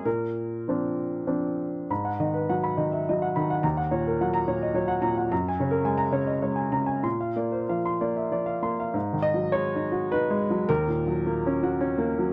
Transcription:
0.05 0.65 A#2 soft
0.05 1.28 A#4 soft
0.68 1.24 F3 soft
0.68 1.24 C4 soft
0.68 1.25 D4 soft
1.27 1.86 F3 soft
1.27 1.85 C4 soft
1.27 1.86 D4 soft
1.90 3.60 G#2 soft
1.90 2.14 B5 soft
2.05 2.28 F#5 soft
2.20 2.67 D#3 soft
2.20 2.43 D#5 soft
2.34 2.58 B4 soft
2.49 2.95 F#3 soft
2.49 2.72 F#5 soft
2.63 2.87 B5 soft
2.77 3.23 D#3 soft
2.77 3.01 D#5 soft
2.92 3.06 E5 soft
3.09 3.53 F#3 soft
3.09 3.31 D#5 soft
3.22 3.44 F#5 soft
3.36 3.64 D#3 soft
3.36 3.58 B5 soft
3.50 3.64 F#5 soft
3.63 5.27 D#2 soft
3.63 3.86 A#5 soft
3.77 4.00 F#5 soft
3.91 4.36 A#2 soft
3.91 4.14 C#5 soft
4.07 4.29 A#4 soft
4.21 4.65 F#3 soft
4.21 4.43 F#5 soft
4.33 4.56 A#5 soft
4.48 4.92 A#2 soft
4.48 4.70 C#5 soft
4.63 4.76 D#5 soft
4.74 5.20 F#3 soft
4.74 4.98 C#5 soft
4.88 5.11 F#5 soft
5.02 5.30 A#2 soft
5.02 5.25 A#5 soft
5.18 5.31 F#5 soft
5.32 7.01 F#2 soft
5.32 5.53 A#5 soft
5.49 5.68 G#5 soft
5.60 6.03 C#3 soft
5.60 5.81 C#5 soft
5.71 5.93 A#4 soft
5.85 6.30 G#3 soft
5.85 6.08 G#5 soft
5.97 6.21 A#5 soft
6.12 6.60 C#3 soft
6.12 6.36 C#5 soft
6.27 6.42 D#5 soft
6.42 6.91 G#3 soft
6.42 6.67 C#5 soft
6.56 6.81 G#5 soft
6.72 7.04 C#3 soft
6.72 6.98 A#5 soft
6.86 7.04 G#5 soft
7.03 8.90 A#2 soft
7.03 7.30 C6 soft
7.21 7.47 F5 soft
7.36 7.88 A#3 soft
7.36 7.63 D5 soft
7.52 7.78 C5 soft
7.69 8.20 F3 soft
7.69 7.95 F5 soft
7.85 8.11 C6 soft
8.01 8.52 A#3 soft
8.01 8.26 D5 soft
8.16 8.32 E5 soft
8.31 8.82 F3 soft
8.31 8.58 D5 soft
8.46 8.72 F5 soft
8.62 8.94 A#3 soft
8.62 8.88 C6 soft
8.80 8.95 F5 soft
8.94 10.64 G#2 soft
9.13 9.45 D#3 soft
9.22 9.53 D#5 medium
9.34 9.65 F#3 soft
9.52 9.84 G#3 soft
9.52 10.10 C#5 medium
9.75 10.05 D#4 soft
9.92 10.22 F#4 soft
10.12 10.42 D#4 soft
10.12 10.69 B4 medium
10.31 10.61 G#3 soft
10.50 10.69 F#3 soft
10.69 12.33 D#2 medium
10.69 12.10 A#4 medium
10.88 11.19 A#2 soft
11.07 11.38 F#3 soft
11.26 11.56 A#3 soft
11.46 11.75 C#4 soft
11.63 11.93 F#4 medium
11.81 12.11 C#4 medium
11.98 12.29 A#3 medium
12.18 12.33 F#3 soft

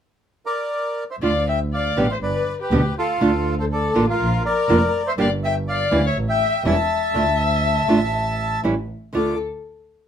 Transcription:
0.46 1.04 A#4 soft
0.46 1.04 D5 medium
1.11 1.16 C5 soft
1.11 1.16 E5 medium
1.21 1.93 D2 medium
1.21 1.30 D3 medium
1.21 1.30 A3 medium
1.21 1.31 D4 medium
1.21 1.31 F4 medium
1.21 1.45 D5 medium
1.21 1.48 F5 medium
1.48 1.59 E5 medium
1.48 1.59 E5 soft
1.48 1.60 G5 medium
1.73 2.07 D5 soft
1.73 2.08 D5 medium
1.73 2.11 F5 medium
1.96 2.17 A1 medium
1.96 2.05 B2 medium
1.96 2.06 D3 medium
1.96 2.06 G3 medium
1.96 2.06 B3 medium
1.96 2.06 G4 medium
2.10 2.15 C5 soft
2.10 2.17 C5 medium
2.10 2.16 E5 medium
2.21 2.42 G1 medium
2.21 2.57 B4 soft
2.21 2.58 B4 medium
2.21 2.57 D5 medium
2.61 2.94 G4 medium
2.61 2.95 G4 medium
2.61 2.95 B4 medium
2.71 2.92 D2 medium
2.71 2.80 B2 medium
2.71 2.80 D3 medium
2.71 2.80 G3 medium
2.71 2.80 B3 medium
2.71 2.81 G4 medium
2.98 3.55 F4 medium
2.98 3.55 A4 medium
3.20 3.91 D2 medium
3.20 3.30 D3 medium
3.20 3.30 A3 medium
3.20 3.30 D4 medium
3.20 3.30 F4 medium
3.59 3.65 A4 soft
3.59 3.66 A4 medium
3.59 3.65 C5 medium
3.72 4.06 A4 medium
3.72 4.06 D5 medium
3.94 4.16 A1 medium
3.94 4.03 D3 medium
3.94 4.04 A#3 medium
3.94 4.04 D4 medium
3.94 4.04 F4 medium
4.09 4.42 F4 medium
4.09 4.43 F4 medium
4.09 4.43 A#4 medium
4.20 4.40 A#1 medium
4.45 5.02 A#4 medium
4.45 5.03 A#4 medium
4.45 5.08 D5 medium
4.68 4.90 F1 medium
4.68 4.78 D3 medium
4.68 4.78 A#3 medium
4.68 4.78 D4 medium
4.68 4.78 F4 medium
5.07 5.12 C5 soft
5.07 5.14 C5 medium
5.07 5.13 E5 medium
5.17 5.88 G1 medium
5.17 5.27 D3 medium
5.17 5.27 G3 medium
5.17 5.27 A#3 medium
5.17 5.27 D4 medium
5.17 5.27 G4 medium
5.17 5.29 D5 medium
5.17 5.31 D5 medium
5.17 5.30 F5 medium
5.43 5.54 E5 medium
5.43 5.56 E5 medium
5.43 5.56 G5 medium
5.68 6.02 D5 medium
5.68 6.03 D5 medium
5.68 6.06 F5 medium
5.91 6.12 D2 medium
5.91 6.00 E3 medium
5.91 6.01 G3 medium
5.91 6.01 C#4 medium
5.91 6.01 E4 medium
6.06 6.17 C#5 medium
6.06 6.18 E5 medium
6.16 6.37 A1 medium
6.29 6.63 E5 medium
6.29 6.64 G5 medium
6.64 6.86 E1 medium
6.64 6.74 E3 medium
6.64 6.74 G3 medium
6.64 6.74 C#4 medium
6.64 6.75 E4 medium
6.64 8.60 E5 medium
6.64 8.61 E5 medium
6.64 8.61 A5 medium
7.14 7.85 D2 medium
7.14 7.23 D3 medium
7.14 7.23 A3 medium
7.14 7.24 D4 medium
7.14 7.24 F4 medium
7.88 8.60 A1 medium
7.88 7.97 D3 medium
7.88 7.98 A3 medium
7.88 7.98 D4 medium
7.88 7.98 F4 medium
8.63 8.85 A1 medium
8.63 8.73 E3 medium
8.63 8.73 G3 medium
8.63 8.73 C#4 medium
8.63 8.74 E4 medium
9.13 9.35 D2 soft
9.13 9.33 D3 medium
9.13 9.34 A3 medium
9.13 9.34 D4 medium
9.13 9.34 F4 medium
9.13 9.38 A4 medium
9.13 9.38 D6 medium

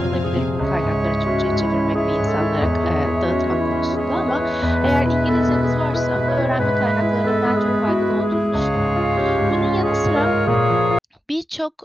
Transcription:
0.00 0.34 F2 soft
0.00 0.55 F2 soft
0.00 0.61 A#2 soft
0.00 0.36 C3 soft
0.00 0.62 A#3 soft
0.00 0.12 C4 soft
0.00 0.35 C4 soft
0.00 0.21 F4 soft
0.00 0.36 F5 soft
0.00 0.35 G#5 soft
0.12 0.50 C4 soft
0.24 1.28 G#4 medium
0.36 0.59 C3 soft
0.59 2.58 C#2 soft
0.59 1.92 G#3 soft
0.59 1.92 C#5 soft
0.59 1.92 E5 medium
0.82 1.18 G#2 soft
1.05 1.41 E4 soft
1.27 1.64 C#4 soft
1.27 1.62 F#4 medium
1.50 1.86 G#2 soft
1.61 1.94 E4 medium
1.72 2.08 C#4 soft
1.95 2.60 G#3 soft
1.95 2.31 E4 soft
1.95 2.29 G#4 medium
1.95 2.61 C#5 soft
1.95 2.61 E5 soft
2.19 2.53 G#2 soft
2.27 2.62 A4 medium
2.40 2.62 E4 soft
2.60 4.58 E2 soft
2.60 3.93 G#3 soft
2.60 3.27 G#4 medium
2.60 3.94 C#5 soft
2.60 3.93 E5 medium
2.83 3.19 E3 soft
3.05 3.41 E4 soft
3.26 3.65 C#4 soft
3.26 3.62 F#4 medium
3.50 3.86 E3 soft
3.60 3.96 E4 medium
3.73 4.09 C#4 soft
3.94 4.61 G#3 soft
3.94 4.30 E4 soft
3.94 4.30 G#4 medium
3.94 4.61 C#5 soft
3.94 4.61 E5 soft
4.16 4.52 E3 soft
4.29 5.28 B4 medium
4.40 4.62 E4 soft
4.62 6.56 E2 soft
4.62 5.93 G#3 soft
4.62 5.93 B4 soft
4.62 5.92 E5 medium
4.83 5.19 B2 soft
5.06 5.42 E4 soft
5.27 5.63 B3 soft
5.27 5.61 A4 medium
5.48 5.85 B2 soft
5.63 5.97 G#4 medium
5.69 6.06 B3 soft
5.93 6.59 G#3 soft
5.93 6.29 E4 soft
5.93 6.30 B4 medium
5.93 6.42 B4 soft
5.93 6.58 E5 soft
6.16 6.51 B2 soft
6.28 6.59 C#5 medium
6.37 6.60 E4 soft
6.58 8.49 G#2 soft
6.58 8.24 G#3 soft
6.58 8.23 B4 soft
6.58 7.01 B4 medium
6.58 8.24 E5 medium
6.80 7.16 G#3 soft
7.02 7.37 E4 soft
7.24 7.59 B3 soft
7.24 7.58 A4 medium
7.45 7.80 G#3 soft
7.57 7.91 G#4 medium
7.67 8.02 B3 soft
7.87 8.23 E4 medium
7.87 8.23 F#4 medium
8.10 8.45 G#3 soft
8.21 9.19 G#4 medium
8.32 8.54 E4 soft
8.53 10.44 C#2 soft
8.53 9.80 G#3 medium
8.53 9.79 C#5 medium
8.53 9.79 F5 medium
8.75 9.09 G#2 soft
8.96 9.31 F4 soft
9.17 9.53 C#4 soft
9.17 9.52 G4 medium
9.38 9.74 G#2 soft
9.50 9.84 F4 medium
9.60 9.96 C#4 soft
9.81 10.50 G#3 medium
9.81 10.17 F4 medium
9.81 10.17 G#4 medium
9.81 10.47 C#5 medium
9.81 10.47 F5 soft
10.03 10.38 G#2 soft
10.16 10.47 A#4 medium
10.26 10.48 F4 medium
10.47 10.99 A#2 medium
10.47 10.99 A#3 medium
10.47 10.99 G#4 medium
10.47 10.99 C#5 medium
10.47 10.99 F5 medium
10.70 10.99 F3 soft
10.91 10.99 F4 medium

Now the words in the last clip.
olabilir bu kaynakları Türkçe'ye çevirmek ve insanlara eee, dağıtmak konusunda ama eğer İngilizceniz varsa bu öğrenme kaynaklarının ben çok faydalı olduğunu düşünüyorum. Bunun yanı sıra birçok,